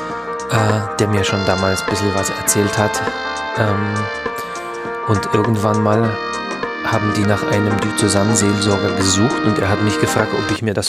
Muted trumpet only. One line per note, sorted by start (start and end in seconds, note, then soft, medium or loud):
1.29 1.90 F5 loud
1.88 2.49 D#5 loud
2.47 3.06 C5 loud
3.07 3.62 C5 medium
3.66 4.81 D5 loud
6.04 6.66 D#5 loud
6.64 7.25 D5 loud
7.24 7.82 A#4 loud
7.83 8.44 A#4 loud
8.42 9.03 F5 loud
9.01 9.63 D#5 loud
9.61 10.19 C5 loud
10.20 10.56 C5 loud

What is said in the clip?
äh, der mir schon damals ein bisschen was erzählt hat. Ähm, und irgendwann mal haben die nach einem Diözesanseelsorger gesucht und er hat mich gefragt, ob ich mir das